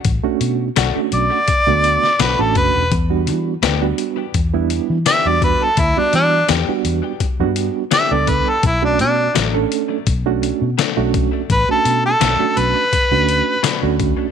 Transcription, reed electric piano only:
X:1
M:4/4
L:1/16
Q:"Swing 16ths" 1/4=84
K:Bm
V:1 name="Reed electric piano"
z [A,CDF]2 z2 [A,CDF]2 z2 [A,B,DF]2 z2 [A,CDF]2 z | z [G,B,DF]2 z2 [G,B,DF]2 z2 [G,B,DE]2 z2 [G,B,DF]2 z | z [G,B,DF]2 z2 [G,B,DF]2 z2 [G,B,DF]2 z2 [G,B,DA]2 z | z [A,CDF]2 z2 [A,CDA]2 z2 [A,CDF]2 z2 [A,CDF]2 z |
z [A,CDF]2 z2 [A,CDF]2 z2 [A,CDF]2 z2 [A,CDF]2 z |]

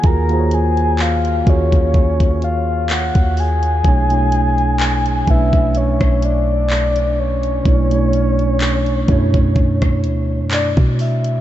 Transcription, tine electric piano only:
X:1
M:4/4
L:1/16
Q:"Swing 16ths" 1/4=63
K:Cblyd
V:1 name="Tine electric piano"
[E,B,FGAB] [E,B,FGA=cd]3 z2 [E,B,FGAd]6 z4 | [=B,,=A,=D=E^c] [B,,A,DEc]3 z2 [B,,A,^CDE=B]6 z4 | [=B,,=A,=D=E^c] [B,,A,DEc]3 z2 [B,,A,DEc]6 z4 |]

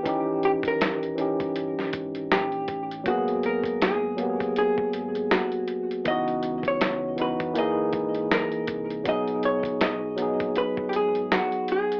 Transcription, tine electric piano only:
X:1
M:4/4
L:1/8
Q:"Swing 16ths" 1/4=80
K:B
V:1 name="Tine electric piano"
[E,CD=G]2 z [E,CDG]3 z2 | [F,A,B,G]2 z [F,A,B,=G^G]3 z2 | [E,B,DF]2 z [E,B,DF] [E,A,DG]3 z | [F,B,DG]2 z [F,B,DG]3 z2 |]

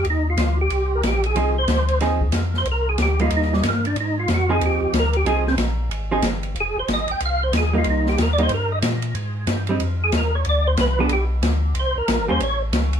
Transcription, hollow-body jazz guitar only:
X:1
M:4/4
L:1/8
Q:"Swing" 1/4=184
K:Cm
V:1 name="Hollow-body jazz guitar"
z8 | [F,CEA] z3 [F,CEA] z3 | z3 [G,B,E]3 z2 | z3 [F,CEA]3 z2 |
[F,CEA] z4 [F,CEA] z2 | z6 z [G,B,E]- | [G,B,E]2 z [G,B,E] z4 | z3 [G,CE] z4 |
z3 [F,=B,D] z4 | z3 [G,B,_D] z4 |]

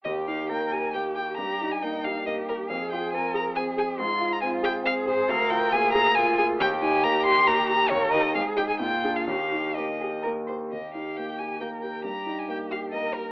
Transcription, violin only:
X:1
M:3/4
L:1/16
Q:1/4=136
K:Eb
V:1 name="Violin"
e2 f2 g2 a2 g2 g2 | b3 a g2 f2 e2 B2 | f2 g2 a2 b2 a2 a2 | c'3 b a2 g2 f2 c2 |
f2 g2 a2 b2 a2 a2 | g2 a2 b2 c'2 b2 b2 | _d2 e2 f2 g a g3 f | f4 e4 z4 |
e2 f2 g2 a2 g2 g2 | b3 a g2 f2 e2 B2 |]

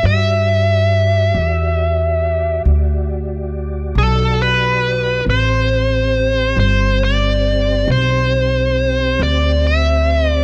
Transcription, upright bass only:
X:1
M:12/8
L:1/8
Q:3/8=46
K:Em
V:1 name="Upright bass" clef=bass
G,,3 E,,3 D,,3 B,,,3 | A,,,3 G,,,3 B,,,3 D,,3 |]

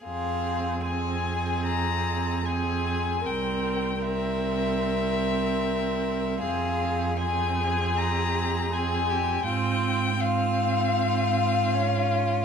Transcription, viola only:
X:1
M:4/4
L:1/8
Q:1/4=77
K:Fm
V:1 name="Viola"
C2 C4 C2 | C2 C6 | C2 C4 C2 | C2 C4 D2 |]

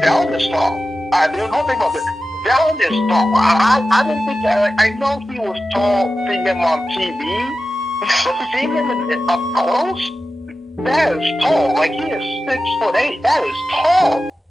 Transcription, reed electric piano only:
X:1
M:4/4
L:1/8
Q:"Swing 16ths" 1/4=84
K:Bm
V:1 name="Reed electric piano"
[E,DG^G^B]8 | [A,GBd]8 | [B,Acd]8 | [B,Acd]6 [=F,_EGA]2 |
[E,DG^G^B]6- [E,D=G^GB] [E,DEGB] |]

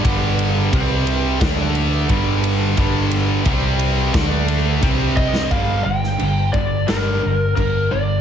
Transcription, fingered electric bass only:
X:1
M:4/4
L:1/8
Q:1/4=88
K:Cdor
V:1 name="Fingered electric bass" clef=bass
G,,,2 C,,2 D,,2 G,,,2 | G,,,2 C,,2 D,,2 C,,2 | G,,, G,,, G,,, G,,, G,,, G,,, G,,, G,,, |]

